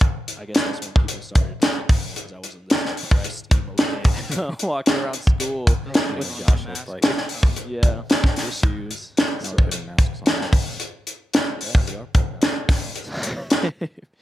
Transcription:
0.01 kick medium
0.01 closed hi-hat medium
0.28 closed hi-hat medium
0.55 snare medium
0.55 closed hi-hat medium
0.82 closed hi-hat soft
0.96 kick medium
1.08 closed hi-hat medium
1.35 kick medium
1.35 closed hi-hat medium
1.62 snare medium
1.62 closed hi-hat medium
1.89 kick medium
1.89 open hi-hat medium
2.16 closed hi-hat medium
2.43 closed hi-hat medium
2.70 snare loud
2.70 closed hi-hat medium
2.85 snare soft
2.97 open hi-hat medium
3.11 kick medium
3.24 closed hi-hat medium
3.51 kick medium
3.51 closed hi-hat medium
3.78 snare loud
3.78 closed hi-hat medium
4.04 kick medium
4.04 open hi-hat medium
4.31 closed hi-hat medium
4.59 closed hi-hat medium
4.86 snare medium
4.86 closed hi-hat medium
5.13 closed hi-hat medium
5.27 kick medium
5.40 closed hi-hat medium
5.67 kick medium
5.67 closed hi-hat medium
5.94 snare loud
5.94 closed hi-hat medium
6.21 open hi-hat medium
6.48 kick medium
6.48 closed hi-hat medium
6.75 closed hi-hat medium
7.02 snare loud
7.02 closed hi-hat medium
7.18 snare soft
7.29 open hi-hat medium
7.43 kick medium
7.56 closed hi-hat medium
7.83 kick medium
7.83 closed hi-hat medium
8.10 snare medium
8.10 closed hi-hat medium
8.24 kick medium
8.24 snare soft
8.36 snare soft
8.36 open hi-hat medium
8.63 kick loud
8.63 closed hi-hat medium
8.91 closed hi-hat medium
9.17 snare loud
9.17 closed hi-hat medium
9.44 closed hi-hat medium
9.58 kick medium
9.71 closed hi-hat medium
9.98 kick medium
9.98 closed hi-hat medium
10.26 snare medium
10.26 closed hi-hat medium
10.41 snare soft
10.53 kick medium
10.53 open hi-hat medium
10.80 closed hi-hat medium
11.07 closed hi-hat medium
11.34 snare medium
11.34 closed hi-hat medium
11.61 open hi-hat medium
11.75 kick medium
11.87 closed hi-hat medium
12.15 kick medium
12.15 closed hi-hat medium
12.42 snare loud
12.42 closed hi-hat medium
12.69 kick medium
12.69 snare soft
12.69 open hi-hat medium
12.96 closed hi-hat medium
13.23 closed hi-hat medium
13.50 snare medium
13.50 closed hi-hat medium

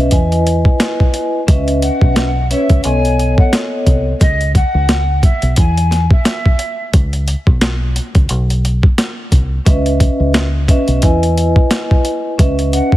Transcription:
0.00 0.12 C#4 medium
0.00 0.10 B4 medium
0.00 0.11 D#5 medium
0.00 0.12 E5 loud
0.11 0.64 E2 loud
0.11 1.38 E4 medium
0.11 1.39 B4 medium
0.11 1.39 D#5 medium
0.11 1.39 G#5 loud
0.11 kick medium
0.11 closed hi-hat loud
0.32 closed hi-hat medium
0.47 closed hi-hat medium
0.65 kick loud
0.80 snare loud
0.80 closed hi-hat medium
1.00 kick medium
1.14 closed hi-hat medium
1.47 1.89 C#2 loud
1.47 2.27 C#4 medium
1.47 2.27 B4 medium
1.47 2.28 D#5 medium
1.47 2.28 E5 loud
1.47 kick loud
1.47 closed hi-hat medium
1.68 closed hi-hat medium
1.82 2.46 F#5 medium
1.82 closed hi-hat medium
2.01 2.53 B1 medium
2.01 kick loud
2.16 snare loud
2.16 closed hi-hat medium
2.50 2.84 C#4 medium
2.50 2.85 B4 medium
2.50 2.83 C#5 medium
2.50 2.81 E5 medium
2.50 2.85 E5 loud
2.50 closed hi-hat medium
2.69 2.81 C#2 medium
2.69 kick medium
2.69 closed hi-hat medium
2.83 3.36 B1 loud
2.83 4.11 B3 medium
2.83 4.11 A4 medium
2.83 4.11 C#5 medium
2.83 4.11 D#5 medium
2.83 3.34 G#5 medium
2.83 closed hi-hat loud
3.05 closed hi-hat medium
3.19 closed hi-hat medium
3.38 3.52 F#5 medium
3.38 kick loud
3.53 snare loud
3.53 closed hi-hat medium
3.86 4.13 C2 medium
3.86 kick medium
3.86 closed hi-hat medium
4.21 4.61 C#2 loud
4.21 4.51 D#5 loud
4.21 kick loud
4.21 closed hi-hat medium
4.41 closed hi-hat medium
4.55 5.19 F#5 loud
4.55 kick medium
4.55 closed hi-hat medium
4.75 5.26 C#2 medium
4.89 snare loud
4.89 closed hi-hat medium
5.23 5.54 E5 medium
5.23 kick medium
5.23 closed hi-hat medium
5.42 5.54 B1 medium
5.42 closed hi-hat medium
5.56 6.09 E2 loud
5.56 6.08 G#5 medium
5.56 kick medium
5.56 closed hi-hat loud
5.77 closed hi-hat medium
5.91 snare soft
5.91 closed hi-hat medium
6.10 6.90 E5 medium
6.10 kick loud
6.25 snare loud
6.25 closed hi-hat medium
6.46 kick medium
6.59 closed hi-hat medium
6.93 7.34 C#2 loud
6.93 kick loud
6.93 closed hi-hat medium
7.13 closed hi-hat medium
7.28 closed hi-hat medium
7.47 7.98 B1 medium
7.47 kick loud
7.61 snare loud
7.61 closed hi-hat medium
7.96 closed hi-hat medium
8.15 8.27 C#2 medium
8.15 kick medium
8.15 closed hi-hat medium
8.29 8.82 B1 loud
8.29 closed hi-hat loud
8.50 closed hi-hat medium
8.65 closed hi-hat medium
8.83 kick loud
8.98 snare loud
8.98 closed hi-hat medium
9.32 9.58 C2 medium
9.32 kick medium
9.32 closed hi-hat medium
9.65 10.07 C#2 loud
9.65 10.45 C#4 medium
9.65 10.46 B4 medium
9.65 10.46 D#5 medium
9.65 10.46 E5 loud
9.65 kick loud
9.65 closed hi-hat medium
9.86 closed hi-hat medium
10.00 kick loud
10.00 closed hi-hat medium
10.20 10.71 C#2 medium
10.34 snare loud
10.34 closed hi-hat medium
10.68 11.03 C#4 loud
10.68 11.01 B4 medium
10.68 11.02 D#5 medium
10.68 11.03 E5 loud
10.68 kick medium
10.68 closed hi-hat medium
10.88 10.99 B1 medium
10.88 closed hi-hat medium
11.02 11.55 E2 loud
11.02 12.29 E4 loud
11.02 12.29 B4 medium
11.02 12.30 D#5 medium
11.02 12.30 G#5 loud
11.02 kick medium
11.02 closed hi-hat loud
11.23 closed hi-hat medium
11.38 closed hi-hat medium
11.56 kick loud
11.71 snare loud
11.71 closed hi-hat medium
11.91 kick medium
12.05 closed hi-hat medium
12.38 12.79 C#2 loud
12.38 12.96 C#4 medium
12.38 12.96 B4 medium
12.38 12.96 D#5 medium
12.38 12.96 E5 loud
12.38 kick loud
12.38 closed hi-hat medium
12.59 closed hi-hat medium
12.73 12.96 F#5 medium
12.73 closed hi-hat medium
12.92 12.96 B1 medium
12.92 kick loud

